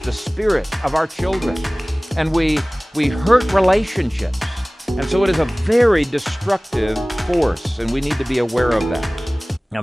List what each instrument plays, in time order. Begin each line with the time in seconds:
Already playing: synth stab D#4 F#4 G#4
0.03 sub bass B1, closed hi-hat
0.17 closed hi-hat, shaker
0.27 kick, closed hi-hat, shaker
0.41 sub bass E1, shaker
0.50 closed hi-hat
0.64 closed hi-hat, shaker
0.72 kick, clap, shaker
0.87 sub bass E1, closed hi-hat, shaker
0.96 closed hi-hat
1.10 closed hi-hat, shaker
1.19 sub bass F#1, synth stab B3 E4 G#4 A4, kick, closed hi-hat, shaker
1.33 clap, shaker
1.42 synth stab B3 E4 G#4 A4, closed hi-hat, claves
1.56 sub bass F#1, finger snap, shaker
1.64 kick, clap, shaker
1.79 finger snap, closed hi-hat, shaker
1.88 sub bass C#2, closed hi-hat
2.03 closed hi-hat, shaker
2.11 kick, closed hi-hat, shaker
2.25 sub bass F#1, shaker
2.34 closed hi-hat
2.48 closed hi-hat, shaker
2.57 kick, clap, shaker
2.72 sub bass F#1, closed hi-hat, shaker
2.80 closed hi-hat
2.95 closed hi-hat, shaker
3.03 sub bass B1, synth stab B3 D#4 A4, kick, closed hi-hat, shaker
3.18 shaker
3.26 synth stab B3 D#4 A4, closed hi-hat
3.41 sub bass B1, finger snap, clap, shaker
3.50 kick, clap, shaker
3.64 finger snap, closed hi-hat, shaker
3.73 sub bass F#1, closed hi-hat
3.87 closed hi-hat, shaker
3.96 kick, closed hi-hat, shaker
4.10 sub bass B1, shaker
4.19 closed hi-hat
4.34 closed hi-hat, shaker
4.42 kick, clap, shaker
4.57 sub bass B1, closed hi-hat, shaker
4.65 closed hi-hat
4.80 closed hi-hat, shaker
4.88 sub bass G#1, synth stab B3 F#4 G#4, kick, closed hi-hat, shaker
5.03 clap, shaker
5.11 synth stab B3 F#4 G#4, closed hi-hat, claves
5.26 sub bass G#1, finger snap, shaker
5.34 kick, clap, shaker
5.49 finger snap, closed hi-hat, shaker
5.57 sub bass D#2, closed hi-hat
5.72 closed hi-hat, shaker
5.80 kick, closed hi-hat
5.95 sub bass G#1, shaker
6.03 closed hi-hat
6.18 closed hi-hat, shaker
6.26 kick, clap
6.41 sub bass G#2, closed hi-hat, shaker
6.50 closed hi-hat
6.64 closed hi-hat, shaker
6.73 sub bass E1, synth stab D#4 F#4 G#4, kick, closed hi-hat, shaker
6.88 shaker
6.96 synth stab D#4 F#4 G#4, closed hi-hat
7.10 sub bass E1, finger snap, clap, shaker
7.19 kick, clap, shaker
7.34 finger snap, closed hi-hat, shaker
7.42 sub bass B1, closed hi-hat
7.56 closed hi-hat, shaker
7.65 kick, closed hi-hat, shaker
7.80 sub bass E1, shaker
7.88 closed hi-hat
8.02 closed hi-hat, shaker
8.11 kick, clap, shaker
8.26 sub bass E1, closed hi-hat, shaker
8.34 closed hi-hat
8.49 closed hi-hat, shaker
8.57 sub bass F#1, synth stab B3 E4 G#4 A4, kick, closed hi-hat, shaker
8.72 clap, shaker
8.80 synth stab B3 E4 G#4 A4, closed hi-hat, claves
8.95 sub bass F#1, finger snap, shaker
9.03 kick, clap, shaker
9.18 finger snap, closed hi-hat, shaker
9.27 sub bass C#2, closed hi-hat
9.40 closed hi-hat, shaker
9.50 kick, closed hi-hat, shaker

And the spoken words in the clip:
the spirit of our children. And we, we hurt relationships. And so it is a very destructive force, and we need to be aware of that. Now,